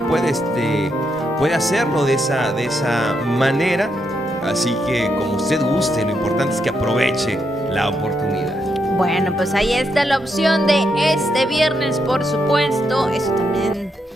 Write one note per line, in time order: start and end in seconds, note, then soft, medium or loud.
0.00 0.34 C3 medium
0.00 0.31 A#3 medium
0.00 0.31 F4 medium
0.00 0.31 A4 medium
0.31 0.63 A#2 medium
0.31 0.60 F3 medium
0.31 0.89 D4 medium
0.31 0.88 A#4 medium
0.62 0.90 D3 medium
0.62 0.75 D3 medium
0.90 1.04 C3 medium
0.90 1.47 D#3 medium
0.90 1.47 D#4 medium
0.90 1.21 C5 medium
1.19 1.32 A#2 medium
1.19 1.50 G4 medium
1.48 1.77 A2 medium
1.48 2.05 F3 medium
1.48 2.63 C4 medium
1.48 1.78 A4 medium
1.77 2.08 D3 medium
1.77 2.06 A#4 medium
2.06 2.36 C3 medium
2.06 2.67 D#3 medium
2.06 2.35 C5 medium
2.36 2.65 C3 medium
2.36 2.49 A4 medium
2.65 3.24 A#2 medium
2.65 3.25 D3 medium
2.65 3.23 D4 medium
2.65 2.95 A#4 medium
2.96 3.25 C5 medium
3.24 3.52 A#2 medium
3.24 3.80 D#3 medium
3.24 3.80 G4 medium
3.24 3.80 A#4 medium
3.53 3.82 A2 soft
3.83 4.40 G2 medium
3.83 4.40 D#3 medium
3.83 3.96 D#4 medium
3.83 4.40 C5 medium
4.12 4.44 C4 medium
4.41 4.69 A#2 medium
4.41 4.98 F3 medium
4.41 5.01 D4 medium
4.41 4.98 D5 medium
4.70 4.83 A#2 medium
4.99 5.57 G2 medium
4.99 5.56 A#3 medium
4.99 5.56 D#4 medium
4.99 5.28 D#5 medium
5.29 6.16 D#5 medium
5.57 5.88 C3 medium
5.57 5.86 G3 medium
5.57 6.14 D#4 medium
5.86 6.17 A#2 medium
5.86 6.00 D#3 medium
6.14 6.44 A2 medium
6.14 6.71 F3 medium
6.14 6.72 F4 medium
6.14 6.72 C5 medium
6.45 6.71 A2 medium
6.72 7.00 C3 medium
6.72 7.29 G3 medium
6.72 7.33 G4 medium
6.72 7.30 D#5 medium
7.01 7.32 C3 medium
7.30 7.90 C#3 medium
7.30 7.43 E3 medium
7.30 8.49 A4 medium
7.30 7.89 E5 medium
7.60 7.89 C#3 medium
7.90 8.49 D3 medium
7.90 8.04 D3 medium
7.90 8.49 F#5 medium
8.21 8.50 F#2 medium
8.50 10.00 G2 medium
8.50 8.83 C3 soft
8.50 9.99 G4 medium
8.50 9.99 G5 medium
8.81 9.11 A#2 medium
9.11 9.25 D3 medium
9.41 9.69 D#3 soft
9.70 10.00 D3 medium
10.01 10.31 C3 medium
10.32 10.59 G3 medium
10.32 10.87 G3 medium
10.32 11.46 A#4 medium
10.32 10.87 D5 medium
10.61 10.75 F3 medium
10.91 11.23 D3 medium
10.91 11.49 G3 medium
10.91 11.52 A#4 medium
11.22 11.50 A#2 medium
11.50 12.10 C3 medium
11.50 11.63 A3 medium
11.50 12.07 A4 medium
11.50 12.09 D#5 medium
11.80 12.08 D#3 medium
12.08 12.69 D3 medium
12.08 12.21 F#3 medium
12.08 13.26 A4 medium
12.08 12.66 D5 medium
12.38 12.51 G3 medium
12.67 13.25 C3 medium
12.67 12.95 A3 medium
12.67 13.73 A4 medium
12.96 13.09 F#3 medium
13.24 13.73 A#2 medium
13.24 13.37 G3 medium
13.24 13.73 G4 medium
13.53 13.73 A3 medium